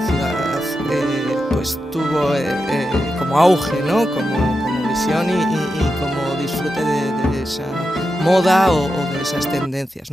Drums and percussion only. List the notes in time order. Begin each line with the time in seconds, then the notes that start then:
0.08 frame drum
0.79 frame drum
1.03 frame drum
1.51 frame drum
2.23 frame drum
2.46 frame drum
2.94 frame drum
3.19 frame drum
3.67 frame drum
3.91 frame drum
4.38 frame drum
5.09 frame drum
5.34 frame drum
5.81 frame drum
6.53 frame drum
6.76 frame drum
7.24 frame drum
7.96 frame drum
8.20 frame drum
8.67 frame drum
9.14 frame drum
9.38 frame drum
9.62 frame drum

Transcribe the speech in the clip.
ciudad eh, pues tuvo eh, eh, como auge, ¿no? como, como visión y, y- y como disfrute de, de esa moda o, o de esas tendencias.